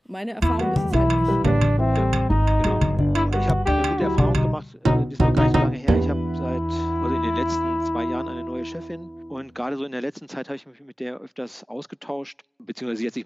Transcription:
0.42 upright bass E2, trombone E4, high conga, high timbale
0.59 grand piano G3 G4 B4, trombone F#4, high conga, high timbale
0.76 trombone G4, high conga
0.93 upright bass B1, grand piano E3 E4 E5, trombone E4, high conga, high timbale
1.10 high conga, high timbale
1.27 grand piano G3 G4 B4, high conga
1.44 upright bass A1, grand piano G3 G4 B4, trombone D4, high conga, high timbale, low timbale
1.61 high conga, high timbale
1.79 grand piano E3 E4 E5, trombone C4, high conga
1.96 grand piano G3 G4 A4, high conga, high timbale
2.13 high conga, high timbale
2.29 upright bass G#1, grand piano D#3 D#4 D#5, trombone D#4, high conga
2.47 high conga, high timbale
2.64 upright bass G#1, grand piano F#3 F#4 G#4, high conga, high timbale
2.81 upright bass G1, high conga, high timbale
2.98 grand piano D3 D4 D5, high conga
3.15 trombone E4, high conga, high timbale
3.32 grand piano G3 F#4 B4, trombone F#4, high conga, high timbale
3.50 high conga
3.65 upright bass D2, grand piano D3 D4 D5, trombone G4, high conga, high timbale
3.84 high conga, high timbale
4.01 grand piano F#3 F#4 G4, trombone E4, high conga
4.18 upright bass B1, grand piano G3 F#4 G4, trombone D4, high conga, high timbale
4.35 trombone D#4, high conga, high timbale
4.85 upright bass B1, grand piano B3 D#4 F#4, trombone D#4, high conga, high timbale
5.20 upright bass B1, grand piano B3 D#4 F#4, trombone D#4, high conga, high timbale
5.37 upright bass B1, grand piano B3 D#4 F#4, trombone D#4, high conga, high timbale
5.54 upright bass B1, grand piano B3 D#4 F#4, trombone D#4, high conga, high timbale
5.88 upright bass E2, grand piano E3 B3 D4 E4 G4 B4, trombone E4, low conga, low timbale

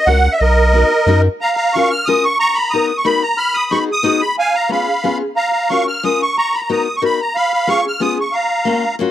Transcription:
0.06 sub bass C#2, steel-string acoustic guitar C#4 E4 F#4 A#4, accordion F#5
0.32 accordion E5
0.39 sub bass B1, accordion A#4 D#5
0.73 steel-string acoustic guitar B3 D#4 F#4 A#4
1.06 sub bass F#2, steel-string acoustic guitar B3 D#4 F#4 A#4
1.41 accordion F5 A#5
1.57 accordion A#5
1.73 steel-string acoustic guitar C#4 F4 F#4 A#4, accordion C#6
1.91 accordion F6
2.06 steel-string acoustic guitar C#4 F4 F#4 A#4, accordion D#6
2.24 accordion C#6
2.40 accordion A#5 C#6
2.54 accordion B5
2.70 steel-string acoustic guitar B3 D#4 F#4 A#4, accordion D#6
2.97 accordion C#6
3.05 steel-string acoustic guitar B3 D#4 F#4 A#4, accordion B5
3.23 accordion A#5
3.38 accordion B5 F6
3.54 accordion D#6
3.71 steel-string acoustic guitar B3 D#4 F#4 G#4, accordion C#6
3.92 accordion D#6
4.03 steel-string acoustic guitar B3 D#4 F#4 G#4
4.21 accordion B5
4.39 accordion F5 G#5
4.55 accordion A#5
4.69 steel-string acoustic guitar B3 C#4 F4 G#4, accordion F5 B5
5.04 steel-string acoustic guitar B3 C#4 F4 G#4
5.36 accordion F5 A#5
5.53 accordion A#5
5.70 steel-string acoustic guitar C#4 F4 F#4 A#4, accordion C#6
5.88 accordion F6
6.03 steel-string acoustic guitar C#4 F4 F#4 A#4, accordion D#6
6.22 accordion C#6
6.37 accordion A#5 C#6
6.54 accordion B5
6.69 steel-string acoustic guitar B3 D#4 F#4 A#4, accordion D#6
6.96 accordion C#6
7.02 steel-string acoustic guitar B3 D#4 F#4 A#4, accordion B5
7.21 accordion A#5
7.35 accordion F5 B5
7.54 accordion B5
7.67 steel-string acoustic guitar B3 C#4 F4 G#4, accordion C#6
7.88 accordion F6
8.00 steel-string acoustic guitar B3 C#4 F4 G#4, accordion D#6
8.21 accordion C#6
8.32 accordion F5 A#5
8.65 steel-string acoustic guitar A#3 C#4 F4 F#4
8.99 steel-string acoustic guitar A#3 C#4 F4 F#4

